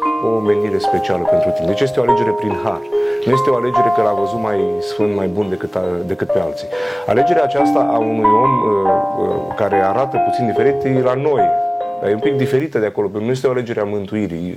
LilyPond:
\new Staff \with { instrumentName = "Music box" } { \time 6/8 \key g \phrygian \tempo 4. = 48 << { c'''4 g''8 aes''4 bes''8 | aes''4 c'''8 c'''4.~ | c'''2 r8 f''8 | \key c \minor g''8. b''16 c'''8 g''8. aes''16 g''8 |
f''2~ f''8 r8 | } \\ { ees'8 aes'8 c''8 ees''8 c''8 aes'8 | f'8 aes'8 c''8 f''8 c''8 aes'8 | ees'8 g'8 c''8 d''8 b'8 g'8 | d'8 ees'8 c''8 d''8 c''8 ees'8 |
f'8 aes'8 c''8 f''8 c''8 aes'8 | } >> }